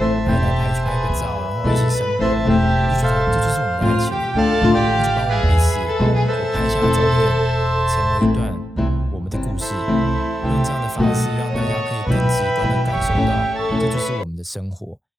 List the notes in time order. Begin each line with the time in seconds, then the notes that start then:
0.00 A1 E3 A3 C4 E4 C5 E5 A5 C6
0.27 E1 E3 A3 C4 E4 G4 C5 E5 G5
0.83 G#4 B4 E5 G#5
1.09 E2
1.64 B1 B2 E3 G#3 B3 E4 A4 A5
1.92 B4 B5
2.19 A1 E3 A3 C4 E4 C5 E5 A5 C6
2.45 E1 E3 A3 C4 E4 G4
2.49 C5 E5 G5
3.01 A4 C5 F5 A5
3.27 A1
3.81 A1 F3 A3 C4 F4 F5
4.10 G4 G5
4.34 D2 D3 A3 D4 F4 A4 D5 F5 A5
4.62 A1 D3 A3 D4 F4
4.74 G4 D5 G5
5.29 G#4 B4 E5 G#5
5.43 E2
5.88 A4 A5
5.99 B1 B2 E3 G#3 B3 E4
6.16 G#4 G#5
6.28 A4 C5 E5 A5
6.54 A1 E3 A3 C4 E4
6.82 E1 E3 A3 C4 E4
8.20 A1 E3 A3 C4 E4
8.76 C2 C3 E3 G3 C4 E4
9.32 G1 C3 E3 G3 C4 E4
9.61 E4 A4 C5 E5
9.88 C2 C3 E3 A3 C4 E4
10.42 C2 C3 E3 A3 C4 E4 G4 C5 E5 G5
10.97 B1 B2 D#3 A3 B3 F#4 A4 D#5 A5
11.01 F#5
11.51 F#1 B2 D#3 A3 B3 F#4 C#5 C#6
11.57 F#5 A5
12.06 B1 B2 E3 G3 B3 E4 B4 B5
12.10 E5 G5
12.61 B1 B2 E3 G3 B3 E4
12.88 G4 G5
12.92 F#1 C#5 E5
13.02 G1
13.09 G#1
13.15 A1 E3 A3 C#4 E4
13.54 A4 A5
13.58 C#5 E5
13.69 E1 E3 A3 C#4 E4
13.95 B4 B5